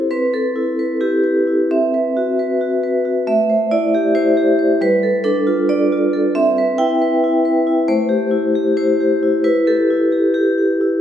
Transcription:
0.00 0.11 C4 soft
0.00 0.13 E4 soft
0.00 0.13 G4 soft
0.00 0.13 A4 soft
0.00 0.13 C5 medium
0.11 1.67 C4 soft
0.11 0.32 B4 medium
0.33 1.00 A4 medium
0.33 0.69 B4 soft
0.56 0.91 E4 soft
0.79 1.15 B4 soft
1.01 1.37 E4 soft
1.01 1.71 G4 medium
1.24 1.62 B4 soft
1.47 1.71 E4 soft
1.71 3.23 C4 medium
1.71 2.38 E5 medium
1.94 2.29 B4 soft
2.17 2.52 F#4 soft
2.39 2.74 B4 soft
2.61 2.96 F#4 soft
2.83 3.18 B4 soft
3.05 3.27 F#4 soft
3.27 4.76 A3 soft
3.27 3.71 E5 medium
3.50 3.85 C5 soft
3.71 4.06 E4 medium
3.71 4.15 D5 medium
3.95 4.29 G4 medium
4.15 4.50 E4 soft
4.15 4.58 C5 medium
4.37 4.72 G4 soft
4.59 4.81 C5 soft
4.81 6.31 G3 medium
4.81 5.25 B4 medium
5.03 5.23 A4 soft
5.24 5.60 D4 soft
5.24 5.69 A4 medium
5.47 5.82 F4 medium
5.69 6.04 D4 soft
5.69 6.35 D5 medium
5.92 6.26 F4 soft
6.13 6.35 A4 soft
6.35 7.85 C4 medium
6.35 6.79 E5 medium
6.58 6.93 B4 medium
6.78 7.14 E4 medium
6.78 7.88 G5 loud
7.02 7.36 B4 medium
7.24 7.58 E4 soft
7.45 7.80 B4 soft
7.67 7.89 E4 soft
7.88 9.41 A3 medium
7.88 8.76 C5 medium
8.09 8.45 G4 soft
8.31 8.68 E4 soft
8.55 8.91 G4 soft
8.77 9.13 E4 soft
8.77 9.44 C5 medium
9.00 9.36 G4 soft
9.23 9.43 E4 soft
9.44 9.89 E4 medium
9.44 9.67 B4 medium
9.67 10.03 G4 soft
9.67 10.35 A4 medium
9.91 10.26 E4 soft
10.12 10.33 G4 soft
10.34 10.71 E4 soft
10.34 10.57 G4 medium
10.58 10.95 G4 soft
10.81 11.00 E4 soft

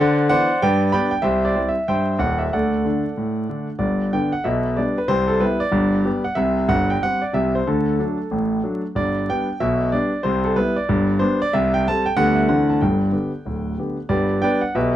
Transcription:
0.00 0.24 D3 loud
0.00 0.27 C5 medium
0.00 0.27 D5 medium
0.00 0.28 F#5 loud
0.29 0.47 E3 medium
0.29 0.47 B3 medium
0.29 0.47 D4 medium
0.29 0.60 C5 medium
0.29 0.59 D5 medium
0.29 0.61 F#5 loud
0.62 0.89 G2 loud
0.62 0.92 B4 medium
0.62 0.92 D5 medium
0.62 0.92 G5 loud
0.92 1.11 G3 medium
0.92 1.11 B3 medium
0.92 1.11 D4 medium
0.92 1.12 D5 medium
0.92 1.09 G5 loud
0.92 1.13 B5 loud
1.11 1.24 G5 medium
1.22 1.51 C2 medium
1.22 1.44 G4 medium
1.22 1.44 C5 medium
1.22 1.45 E5 loud
1.45 1.67 D5 medium
1.56 1.74 G3 medium
1.56 1.74 C4 medium
1.56 1.74 E4 medium
1.69 1.87 E5 medium
1.88 2.16 G2 medium
1.88 2.19 C5 medium
1.88 2.18 E5 medium
1.88 2.21 G5 medium
2.18 2.46 D#1 medium
2.18 2.45 D#2 medium
2.18 2.40 F#5 medium
2.38 2.52 E5 medium
2.53 2.80 D2 medium
2.53 3.65 A4 medium
2.53 3.65 D5 medium
2.53 3.69 F#5 medium
2.85 3.02 D3 medium
2.85 3.04 A3 medium
2.85 3.03 D4 soft
3.17 3.44 A2 medium
3.49 3.67 D3 soft
3.49 3.67 A3 soft
3.49 3.67 D4 medium
3.79 4.07 G1 medium
3.79 4.07 G2 medium
3.79 4.12 D5 medium
4.13 4.31 D3 soft
4.13 4.31 B3 soft
4.13 4.32 D4 medium
4.13 4.33 G5 medium
4.32 4.45 F#5 medium
4.44 4.72 B1 medium
4.44 4.72 B2 medium
4.44 4.77 E5 medium
4.77 4.95 G3 medium
4.77 4.95 B3 medium
4.77 4.96 D4 soft
4.77 4.97 D5 medium
4.98 5.10 B4 medium
5.08 5.36 C2 medium
5.08 5.36 C3 medium
5.08 5.29 C5 loud
5.28 5.41 A4 medium
5.40 5.58 G3 medium
5.40 5.59 B3 medium
5.40 5.60 E4 medium
5.40 5.61 B4 loud
5.60 6.25 D5 loud
5.72 6.00 G1 medium
5.72 6.00 G2 loud
6.05 6.23 G3 medium
6.05 6.23 B3 medium
6.05 6.23 G4 medium
6.24 6.37 F#5 medium
6.35 6.63 C2 medium
6.35 6.63 C3 medium
6.35 6.69 E5 loud
6.68 6.95 G1 medium
6.68 6.95 G2 medium
6.68 6.89 F#5 loud
6.90 7.02 G5 medium
7.03 7.20 G3 medium
7.03 7.21 C4 medium
7.03 7.21 G4 medium
7.03 7.22 F#5 loud
7.22 7.34 D5 medium
7.33 7.60 C2 medium
7.33 7.59 C3 medium
7.33 7.54 E5 medium
7.55 7.67 C5 medium
7.67 7.94 D2 medium
7.67 7.94 D3 medium
7.67 8.83 A4 medium
7.99 8.17 F#3 soft
7.99 8.17 A3 soft
7.99 8.17 D4 medium
8.31 8.58 A1 medium
8.31 8.58 A2 medium
8.63 8.81 F#3 medium
8.63 8.81 A3 soft
8.63 8.81 D4 soft
8.95 9.22 G1 medium
8.95 9.23 G2 medium
8.95 9.28 D5 medium
9.30 9.47 G3 soft
9.30 9.47 B3 medium
9.30 9.47 D4 medium
9.30 9.60 G5 loud
9.60 9.87 B1 medium
9.60 9.87 B2 medium
9.60 9.92 E5 loud
9.92 10.10 G3 soft
9.92 10.11 B3 soft
9.92 10.11 D4 medium
9.92 10.24 D5 medium
10.23 10.51 C2 medium
10.23 10.51 C3 medium
10.23 10.43 C5 medium
10.45 10.56 A4 medium
10.56 10.74 G3 medium
10.56 10.74 B3 medium
10.56 10.75 E4 medium
10.56 10.76 B4 loud
10.76 11.20 D5 medium
10.89 11.16 G1 medium
10.89 11.16 G2 medium
11.19 11.38 G3 soft
11.19 11.38 B3 medium
11.19 11.38 D4 medium
11.19 11.40 C5 loud
11.42 11.53 D5 loud
11.53 11.80 C2 medium
11.53 11.80 C3 medium
11.53 11.73 E5 loud
11.74 11.85 G5 loud
11.88 12.05 G3 medium
11.88 12.05 C4 medium
11.88 12.06 A4 medium
11.88 12.06 A5 loud
12.06 12.17 G5 loud
12.16 12.44 D2 medium
12.16 12.44 D3 loud
12.16 12.34 G3 soft
12.16 12.35 B3 medium
12.16 12.35 G4 soft
12.16 12.36 F#5 loud
12.35 12.48 E5 medium
12.49 12.76 D2 medium
12.49 12.76 D3 medium
12.49 12.67 E3 soft
12.49 12.66 C4 soft
12.49 12.67 A4 soft
12.49 12.68 F#5 medium
12.70 12.81 A5 medium
12.81 13.09 G1 medium
12.81 13.09 G2 medium
12.81 13.77 G5 medium
13.12 13.30 D3 soft
13.12 13.30 B3 soft
13.12 13.31 G4 soft
13.45 13.72 D1 medium
13.45 13.73 D2 medium
13.79 13.96 D3 soft
13.79 13.96 B3 soft
13.79 13.96 G4 soft
14.09 14.36 G1 medium
14.09 14.36 G2 medium
14.09 14.39 G4 medium
14.09 14.40 B4 medium
14.09 14.41 D5 medium
14.42 14.60 G3 medium
14.42 14.60 B3 medium
14.42 14.60 D4 medium
14.42 14.61 B4 medium
14.42 14.61 D5 medium
14.42 14.61 G5 loud
14.61 14.73 F#5 medium
14.75 14.95 B1 medium
14.75 14.95 B2 medium
14.75 14.95 G4 medium
14.75 14.95 B4 medium
14.75 14.95 E5 medium

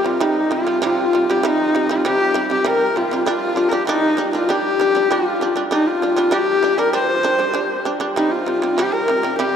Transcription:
0.04 0.17 C3 medium
0.04 0.18 G3 medium
0.04 0.21 F4 medium
0.04 0.23 F4 medium
0.20 0.45 C3 medium
0.20 0.45 G3 loud
0.20 0.51 D#4 medium
0.20 0.54 D#4 medium
0.50 0.63 C3 medium
0.50 0.64 G3 medium
0.50 0.80 F4 medium
0.50 0.83 F4 medium
0.67 0.79 C3 medium
0.67 0.79 G3 medium
0.81 1.06 C3 loud
0.81 1.07 G3 loud
0.81 1.35 F4 medium
0.81 1.31 F4 medium
1.13 1.25 C3 medium
1.13 1.26 G3 medium
1.30 1.41 C3 medium
1.30 1.42 G3 medium
1.30 1.48 G4 medium
1.35 1.43 F4 medium
1.42 1.68 C3 loud
1.42 1.69 G3 loud
1.42 2.07 D#4 medium
1.46 1.94 D#4 loud
1.75 1.87 C3 medium
1.75 1.87 G3 medium
1.89 2.02 C3 medium
1.89 2.02 G3 medium
1.89 2.06 F4 medium
2.05 2.29 C3 medium
2.05 2.30 G3 medium
2.05 2.39 G4 medium
2.05 2.49 G4 loud
2.34 2.47 C3 medium
2.34 2.48 G3 medium
2.50 2.62 C3 medium
2.50 2.63 G3 medium
2.50 2.68 G4 medium
2.65 2.90 C3 medium
2.65 2.90 G3 medium
2.65 2.98 A#4 medium
2.65 2.97 A#4 medium
2.96 3.08 C3 medium
2.96 3.09 G3 medium
2.96 3.27 F4 medium
3.11 3.24 C3 medium
3.11 3.25 G3 medium
3.26 3.51 G3 medium
3.26 3.52 D4 loud
3.26 3.90 F4 medium
3.26 3.70 F4 medium
3.56 3.69 G3 medium
3.56 3.70 D4 medium
3.69 3.85 G3 medium
3.69 3.85 D4 medium
3.69 3.75 A#4 medium
3.73 3.87 G4 medium
3.87 4.12 G3 loud
3.87 4.13 D4 loud
3.87 4.31 D#4 loud
3.87 4.50 D#4 medium
4.17 4.30 G3 medium
4.17 4.31 D4 medium
4.33 4.46 G3 medium
4.33 4.47 D4 medium
4.33 4.51 F4 medium
4.48 4.74 G3 loud
4.48 4.74 D4 loud
4.48 5.10 G4 medium
4.48 5.14 G4 loud
4.80 4.92 G3 medium
4.80 4.93 D4 medium
4.95 5.08 G3 medium
4.95 5.08 D4 medium
5.08 5.35 G3 medium
5.08 5.36 D4 medium
5.08 5.56 F4 medium
5.12 5.58 F4 medium
5.41 5.54 G3 medium
5.41 5.54 D4 medium
5.56 5.69 G3 medium
5.56 5.69 D4 medium
5.71 5.96 G3 medium
5.71 5.97 D4 loud
5.71 5.90 D#4 medium
5.71 5.88 D#4 medium
5.87 6.34 F4 medium
5.87 6.33 F4 medium
6.02 6.15 G3 medium
6.02 6.15 D4 medium
6.17 6.30 G3 medium
6.17 6.30 D4 medium
6.31 6.57 G3 medium
6.31 6.57 D4 loud
6.31 6.81 G4 loud
6.31 6.81 G4 medium
6.63 6.76 G3 medium
6.63 6.76 D4 medium
6.78 6.91 G3 medium
6.78 6.91 D4 medium
6.78 6.92 A#4 medium
6.78 6.94 A#4 medium
6.93 7.18 G3 medium
6.93 7.19 D4 loud
6.93 7.82 C5 medium
6.93 7.82 C5 loud
7.23 7.37 G3 medium
7.23 7.37 D4 medium
7.39 7.52 G3 medium
7.39 7.52 D4 medium
7.54 7.79 G3 medium
7.54 7.80 D4 medium
7.85 7.98 G3 medium
7.85 7.98 D4 medium
8.00 8.13 G3 medium
8.00 8.13 D4 medium
8.16 8.41 C3 medium
8.16 8.42 G3 medium
8.16 8.33 D#4 medium
8.16 8.34 D#4 medium
8.31 8.79 F4 medium
8.46 8.59 C3 medium
8.46 8.60 G3 medium
8.62 8.75 C3 medium
8.62 8.75 G3 medium
8.77 9.02 C3 loud
8.77 9.03 G3 loud
8.77 8.95 G4 medium
8.93 9.40 A#4 medium
8.93 9.38 A#4 medium
9.08 9.21 C3 medium
9.08 9.21 G3 medium
9.23 9.36 C3 medium
9.23 9.36 G3 medium
9.38 9.55 C3 medium
9.38 9.55 G3 loud
9.38 9.55 G4 medium

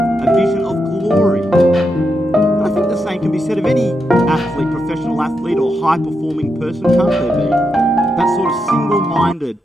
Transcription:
0.00 1.51 C2 soft
0.00 0.14 E3 soft
0.00 0.55 A#3 soft
0.00 0.29 F5 medium
0.00 1.57 G5 medium
0.27 0.96 G4 soft
0.27 1.11 E5 medium
0.70 1.37 E3 soft
1.11 1.55 G2 soft
1.11 1.54 D5 medium
1.52 4.10 F2 soft
1.52 2.36 C5 medium
1.95 2.62 D#3 soft
2.34 3.04 G#3 soft
2.34 2.77 D#5 medium
2.76 3.49 G#4 soft
2.76 3.66 D5 medium
3.21 3.95 D#3 soft
3.64 4.13 C3 soft
3.64 4.12 C5 medium
4.10 6.83 A#1 soft
4.10 6.86 A#4 medium
4.58 5.32 D#3 soft
5.04 5.78 A#3 soft
5.51 6.24 G4 soft
5.96 6.70 D#3 soft
6.42 6.87 A#2 soft
6.84 9.33 A#1 soft
6.84 7.08 C5 medium
7.07 7.31 D5 soft
7.30 8.04 D3 soft
7.30 7.53 D#5 soft
7.52 7.75 F5 soft
7.74 8.51 A#3 soft
7.74 7.98 G5 medium
7.97 8.22 G#5 soft
8.20 8.99 F4 soft
8.20 8.45 A#5 medium
8.45 8.70 C6 soft
8.68 9.33 D3 soft
8.68 8.93 D6 medium
8.91 9.17 C6 medium
9.16 9.33 F2 soft
9.16 9.33 A#5 medium

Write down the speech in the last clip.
a vision of glory. And I think the same can be said of any athlete, professional athlete, or high performing person, can't they be? That sort of single minded